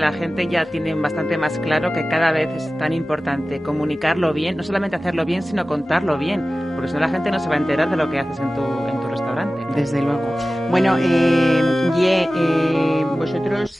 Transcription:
0.00 0.57 G2 soft
0.00 0.28 A#3 soft
0.00 0.27 C4 soft
0.00 0.67 A#4 soft
0.28 0.66 A#3 soft
0.28 0.65 C4 soft
0.66 1.34 G#2 soft
0.66 1.84 C5 medium
1.02 1.43 G#3 soft
1.02 1.42 F4 soft
1.43 2.15 A#2 medium
1.43 1.84 G#3 soft
1.43 1.83 C#4 soft
1.84 2.25 G#3 soft
1.84 2.25 C#4 soft
1.84 2.25 F5 medium
2.24 3.01 C3 soft
2.24 2.68 G3 soft
2.24 2.68 C4 soft
2.24 2.69 E5 medium
2.67 3.12 G3 soft
2.67 3.12 C4 soft
2.67 3.13 C5 soft
3.12 3.91 F2 soft
3.12 3.57 G#3 soft
3.12 3.57 C4 soft
3.12 4.93 G#4 soft
3.57 4.46 G#3 soft
3.57 3.92 C4 soft
4.01 4.82 F2 soft
4.01 4.50 F4 soft
4.48 4.93 G#3 soft
4.48 4.95 D#4 soft
4.92 5.74 F2 soft
4.92 5.87 A#3 soft
4.92 5.43 C#4 soft
5.41 5.86 C4 soft
5.83 8.32 F2 soft
5.83 7.14 C4 medium
5.83 6.10 F4 soft
5.83 6.09 F5 soft
6.07 6.32 G#4 soft
6.07 6.29 G#5 soft
6.28 6.52 F4 soft
6.28 6.51 F5 soft
6.49 6.71 G#4 soft
6.49 6.69 G#5 soft
6.69 6.94 F4 soft
6.69 6.93 F5 soft
6.92 7.14 G#4 soft
6.92 7.14 G#5 soft
7.12 7.32 F4 soft
7.12 7.56 F4 medium
7.12 7.34 F5 soft
7.31 7.52 G#4 soft
7.31 7.53 G#5 soft
7.53 8.21 D#4 medium
7.53 7.75 F4 soft
7.53 7.74 F5 soft
7.72 7.95 G#4 soft
7.72 7.97 G#5 soft
7.93 8.15 F4 soft
7.93 8.16 F5 soft
8.13 8.35 G#4 soft
8.13 8.35 G#5 soft
8.36 10.73 A#2 soft
8.36 9.54 C#4 medium
8.36 8.59 C#5 soft
8.36 8.59 F5 soft
8.57 8.79 A#4 soft
8.57 8.79 C#5 soft
8.77 8.99 C#5 soft
8.77 8.99 F5 soft
8.98 9.16 A#4 soft
8.98 9.17 C#5 soft
9.16 9.37 C#5 soft
9.16 9.37 F5 soft
9.35 9.55 A#4 soft
9.35 9.60 C#5 soft
9.54 9.76 C#5 soft
9.58 9.80 F5 soft
9.75 9.92 A#4 soft
9.75 9.96 C#5 soft
9.93 10.73 A#3 medium
9.93 10.13 C#5 soft
9.93 10.17 F5 soft
10.12 10.33 A#4 soft
10.12 10.37 C#5 soft
10.32 10.52 C#5 soft
10.32 10.57 F5 soft
10.50 10.68 A#4 soft
10.55 10.73 C#5 soft
10.69 12.02 C3 medium
10.69 11.90 C4 medium
10.69 10.90 E4 soft
10.73 10.96 E5 medium
10.88 11.08 G4 soft
10.95 11.15 G5 soft
11.06 11.28 E4 soft
11.14 11.34 E5 soft
11.26 11.45 G4 soft
11.32 11.51 G5 soft
11.46 11.69 E4 soft
11.53 11.73 E5 soft
11.67 11.87 G4 soft
11.67 11.91 G5 soft
11.85 12.09 E4 soft
11.85 12.33 E4 medium
11.90 12.13 E5 soft
12.08 12.26 G4 soft
12.08 12.29 G5 soft
12.27 13.15 C#3 medium
12.27 12.51 F4 soft
12.27 12.51 F5 soft
12.31 12.72 D#4 medium
12.49 12.72 G#4 soft
12.49 12.74 G#5 soft
12.71 13.16 C#4 medium
12.71 12.93 F4 soft
12.71 12.96 F5 soft
12.91 13.12 G#4 soft
12.91 13.14 G#5 soft
13.12 13.66 C3 soft
13.12 13.66 G#3 medium
13.12 13.35 F4 soft
13.12 13.37 F5 soft
13.34 13.58 G#4 soft
13.34 13.57 G#5 soft
13.55 13.66 F4 soft
13.55 13.66 F5 soft

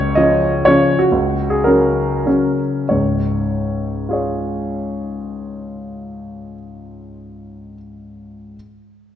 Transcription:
0.00 0.15 C#2 soft
0.00 0.16 C#5 medium
0.15 0.62 C#3 soft
0.15 0.62 F3 soft
0.15 0.62 C#4 soft
0.15 0.65 D#5 medium
0.65 1.09 C#3 soft
0.65 1.09 F3 soft
0.65 1.09 C#4 soft
0.65 1.00 C#5 medium
0.99 1.50 F#4 medium
1.12 1.64 C#2 soft
1.50 1.65 G#4 soft
1.64 2.22 C#3 soft
1.64 2.22 F#3 soft
1.64 2.23 C#4 soft
1.64 2.59 A#4 medium
2.26 2.87 C#3 soft
2.26 2.87 F#3 soft
2.26 2.87 C#4 soft
2.89 6.55 C#2 soft
2.89 6.55 G#2 soft
2.89 4.11 C#5 soft
4.09 7.73 F4 soft
4.09 7.75 G#4 soft
4.13 7.77 C#5 soft

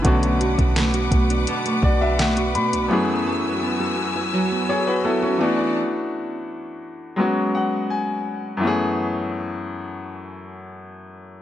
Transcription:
0.00 2.85 D3 medium
0.00 2.12 F#3 medium
0.00 2.86 A3 medium
0.00 0.22 B3 medium
0.00 0.12 E4 medium
0.00 0.40 A4 medium
0.00 5.36 B4 medium
0.04 0.56 B1 loud
0.04 1.47 B2 medium
0.04 2.87 B3 medium
0.04 2.87 C#4 medium
0.04 2.88 F#4 medium
0.04 2.87 F#5 medium
0.04 2.87 D6 medium
0.04 kick loud
0.04 closed hi-hat medium
0.22 0.76 A3 medium
0.22 closed hi-hat medium
0.41 0.94 F#4 medium
0.41 closed hi-hat medium
0.58 1.10 B1 loud
0.58 1.29 D4 medium
0.58 kick medium
0.58 closed hi-hat medium
0.76 1.12 A3 medium
0.76 snare loud
0.76 closed hi-hat medium
0.94 1.83 F#4 medium
0.94 closed hi-hat soft
1.11 1.46 B1 loud
1.11 1.65 A3 medium
1.11 kick loud
1.11 closed hi-hat medium
1.30 2.00 D4 medium
1.30 closed hi-hat medium
1.47 2.98 B2 medium
1.47 closed hi-hat medium
1.66 2.19 A3 medium
1.66 closed hi-hat medium
1.83 2.56 B1 loud
1.83 2.36 F#4 medium
1.83 2.00 D5 medium
1.83 kick loud
2.01 2.72 D4 medium
2.01 2.18 E5 medium
2.19 2.55 A3 medium
2.19 2.52 F#5 medium
2.19 snare loud
2.19 closed hi-hat medium
2.37 3.26 F#4 medium
2.37 closed hi-hat medium
2.55 2.74 B2 loud
2.55 3.08 A3 medium
2.55 2.88 B5 medium
2.55 closed hi-hat medium
2.73 2.90 B1 loud
2.73 2.98 D4 medium
2.73 closed hi-hat medium
2.88 5.35 F#2 medium
2.88 5.36 E3 medium
2.88 4.33 F#3 medium
2.88 5.36 A3 medium
2.88 5.37 B3 medium
2.88 4.66 C#4 medium
2.88 5.38 F#4 medium
2.88 5.38 G#5 medium
2.88 5.73 E6 medium
2.93 4.67 G#4 medium
3.09 3.62 B3 medium
3.26 3.80 A4 medium
3.44 4.15 E4 medium
3.62 3.97 B3 medium
3.80 4.69 A4 medium
3.98 4.51 B3 medium
4.16 4.87 E4 medium
4.33 5.40 F#3 medium
4.51 5.04 B3 medium
4.69 4.86 G#4 medium
4.69 5.21 A4 medium
4.69 4.86 C#5 medium
4.87 5.48 E4 medium
4.87 5.04 F#4 medium
4.87 5.04 B4 medium
5.05 6.33 B3 medium
5.05 5.22 E4 medium
5.05 5.22 A4 medium
5.22 5.57 C#4 medium
5.22 5.41 F#4 medium
5.22 5.47 A4 medium
5.38 7.14 E3 medium
5.38 5.83 E3 medium
5.38 7.15 A3 medium
5.38 7.15 B3 medium
5.38 7.16 D4 medium
5.38 5.76 D5 medium
5.38 5.76 F#5 medium
5.38 5.76 A5 medium
5.43 7.17 F#4 medium
5.59 5.83 D4 medium
7.16 8.58 F#3 medium
7.16 8.58 G#3 medium
7.16 8.59 B3 medium
7.16 8.59 C#4 medium
7.21 8.60 F#4 medium
7.55 7.88 F#5 medium
7.90 8.58 G#5 medium
8.57 11.41 F#2 medium
8.57 11.41 E3 medium
8.61 11.41 A3 medium
8.61 11.41 B3 medium
8.61 11.41 C#4 medium
8.67 11.41 G#4 medium

